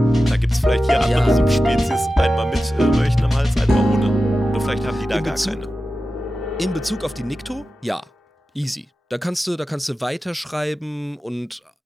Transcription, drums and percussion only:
0.14 snare soft
0.26 snare medium
0.26 hi-hat pedal medium
0.51 snare soft
0.63 brush sweep soft
0.63 kick soft
1.01 snare medium
1.01 hi-hat pedal medium
1.40 brush sweep soft
1.40 kick soft
1.78 snare medium
1.78 hi-hat pedal soft
2.17 brush sweep soft
2.17 kick soft
2.55 snare medium
2.55 hi-hat pedal medium
2.80 snare soft
2.93 snare soft
3.05 high tom soft
3.17 high tom medium
3.31 snare medium
3.31 hi-hat pedal medium
3.44 snare medium
3.56 snare medium
3.69 kick soft
3.69 crash medium
3.95 cymbal swell soft

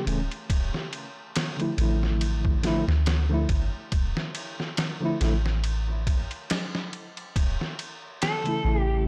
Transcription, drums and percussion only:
0.07 ride medium
0.31 ride soft
0.50 kick loud
0.50 ride medium
0.74 snare soft
0.93 ride medium
1.36 snare loud
1.36 ride medium
1.60 ride soft
1.78 ride medium
2.03 snare soft
2.21 ride medium
2.45 kick medium
2.63 snare soft
2.63 ride medium
2.89 snare soft
3.06 snare loud
3.06 ride medium
3.49 kick medium
3.49 ride medium
3.92 kick loud
3.92 ride medium
4.17 snare medium
4.35 ride medium
4.60 snare soft
4.77 snare loud
4.77 ride medium
5.21 snare soft
5.21 ride medium
5.46 snare soft
5.64 ride medium
6.07 kick medium
6.07 ride medium
6.31 ride soft
6.50 snare loud
6.50 ride medium
6.75 snare medium
6.93 ride medium
7.17 ride soft
7.36 kick loud
7.36 ride medium
7.61 snare soft
7.79 ride medium
8.22 snare loud
8.22 ride medium
8.46 ride soft

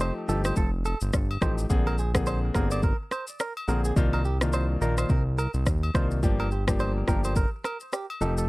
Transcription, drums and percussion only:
0.00 high agogo medium
0.00 low woodblock medium
0.00 shaker medium
0.29 shaker medium
0.44 cross-stick medium
0.44 high agogo medium
0.44 shaker medium
0.56 kick medium
0.56 shaker medium
0.85 high agogo medium
0.85 shaker soft
1.01 shaker medium
1.13 kick loud
1.13 cross-stick medium
1.13 low woodblock medium
1.13 shaker medium
1.31 high agogo medium
1.42 kick loud
1.42 cross-stick loud
1.42 shaker medium
1.58 shaker medium
1.70 kick loud
1.70 shaker medium
1.87 high agogo medium
1.98 shaker medium
2.15 kick medium
2.15 cross-stick loud
2.15 shaker medium
2.26 high agogo medium
2.26 low woodblock medium
2.26 shaker medium
2.54 kick medium
2.54 cross-stick medium
2.54 shaker medium
2.71 high agogo medium
2.71 shaker medium
2.83 kick medium
2.83 shaker medium
3.11 cross-stick medium
3.11 high agogo medium
3.11 shaker soft
3.27 shaker medium
3.40 cross-stick medium
3.40 low woodblock medium
3.40 shaker medium
3.57 high agogo medium
3.68 shaker medium
3.84 shaker medium
3.96 kick loud
3.96 shaker medium
4.13 high agogo medium
4.25 shaker medium
4.41 cross-stick loud
4.41 shaker medium
4.53 high agogo medium
4.53 low woodblock medium
4.53 shaker medium
4.82 shaker medium
4.98 cross-stick medium
4.98 high agogo medium
4.98 shaker medium
5.09 kick medium
5.09 shaker medium
5.38 high agogo medium
5.38 shaker medium
5.54 shaker medium
5.66 kick loud
5.66 cross-stick medium
5.66 low woodblock medium
5.66 shaker medium
5.83 high agogo medium
5.95 kick loud
5.95 cross-stick loud
5.95 shaker medium
6.11 shaker medium
6.23 kick loud
6.23 shaker medium
6.40 high agogo medium
6.51 shaker medium
6.68 kick medium
6.68 cross-stick loud
6.68 shaker medium
6.79 high agogo medium
6.79 low woodblock medium
6.79 shaker medium
7.08 kick medium
7.08 cross-stick medium
7.08 shaker medium
7.24 high agogo medium
7.24 shaker medium
7.36 kick medium
7.36 shaker medium
7.64 cross-stick medium
7.64 high agogo medium
7.64 shaker soft
7.80 shaker medium
7.93 cross-stick medium
7.93 low woodblock medium
7.93 shaker medium
8.10 high agogo medium
8.21 shaker medium
8.38 shaker medium

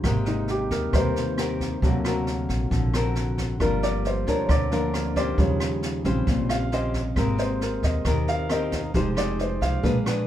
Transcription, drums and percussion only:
0.04 kick medium
0.04 cross-stick medium
0.04 snare soft
0.26 snare soft
0.48 snare soft
0.71 kick soft
0.71 snare soft
0.93 kick medium
0.93 cross-stick medium
0.93 snare soft
1.16 snare soft
1.38 cross-stick medium
1.38 snare soft
1.60 kick soft
1.60 snare soft
1.82 kick medium
1.82 snare soft
2.05 cross-stick medium
2.05 snare soft
2.27 snare soft
2.49 kick soft
2.49 snare soft
2.71 kick medium
2.71 snare soft
2.94 cross-stick medium
2.94 snare soft
3.15 snare soft
3.38 kick soft
3.38 snare soft
3.60 kick medium
3.60 cross-stick medium
3.60 snare soft
3.83 snare soft
4.05 snare soft
4.27 kick soft
4.27 snare soft
4.49 kick medium
4.49 cross-stick medium
4.49 snare soft
4.71 snare soft
4.94 cross-stick medium
4.94 snare soft
5.16 kick soft
5.16 snare soft
5.38 kick medium
5.38 snare soft
5.60 cross-stick medium
5.60 snare soft
5.82 snare soft
6.05 kick soft
6.05 snare soft
6.27 kick medium
6.27 snare soft
6.49 cross-stick medium
6.49 snare soft
6.72 snare soft
6.94 kick soft
6.94 snare soft
7.16 kick medium
7.16 cross-stick medium
7.16 snare soft
7.38 snare soft
7.61 snare soft
7.83 kick soft
7.83 snare soft
8.05 kick medium
8.05 cross-stick medium
8.05 snare soft
8.28 snare soft
8.49 cross-stick medium
8.49 snare soft
8.72 kick soft
8.72 snare soft
8.94 kick medium
8.94 snare soft
9.17 cross-stick medium
9.17 snare soft
9.39 snare soft
9.61 kick soft
9.61 snare soft
9.84 kick medium
9.84 snare soft
10.06 cross-stick medium
10.06 snare soft

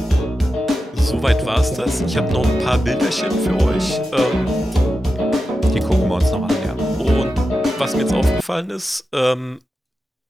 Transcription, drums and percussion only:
0.11 kick loud
0.11 closed hi-hat loud
0.40 kick medium
0.40 closed hi-hat medium
0.69 snare loud
0.69 clap medium
0.69 closed hi-hat loud
0.98 kick medium
0.98 closed hi-hat medium
1.28 kick loud
1.28 closed hi-hat medium
1.57 kick loud
1.57 closed hi-hat medium
1.71 closed hi-hat medium
1.86 snare medium
2.00 high tom medium
2.15 mid tom loud
2.29 floor tom medium
2.44 kick loud
2.44 closed hi-hat loud
2.73 kick medium
2.73 closed hi-hat medium
3.01 snare loud
3.01 clap medium
3.01 closed hi-hat loud
3.30 closed hi-hat medium
3.59 kick loud
3.59 closed hi-hat medium
3.89 closed hi-hat medium
4.03 closed hi-hat medium
4.18 snare loud
4.18 clap loud
4.18 closed hi-hat medium
4.47 open hi-hat medium
4.76 kick loud
4.76 closed hi-hat loud
5.04 kick medium
5.04 closed hi-hat medium
5.33 snare loud
5.33 clap medium
5.33 closed hi-hat medium
5.62 kick medium
5.62 closed hi-hat medium
5.92 kick loud
5.92 closed hi-hat medium
6.20 kick loud
6.20 closed hi-hat medium
6.50 snare loud
6.50 clap loud
6.50 closed hi-hat medium
6.64 closed hi-hat medium
6.79 open hi-hat medium
7.07 kick loud
7.07 closed hi-hat loud
7.36 kick medium
7.36 closed hi-hat medium
7.65 snare loud
7.65 clap medium
7.65 closed hi-hat medium
7.94 closed hi-hat medium
8.23 kick loud
8.23 closed hi-hat medium

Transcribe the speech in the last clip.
Soweit war es das. Ich habe noch ein paar Bilderchen für euch. Ähm, Die gucken wir uns noch an, ja. und was mir jetzt aufgefallen ist, ähm,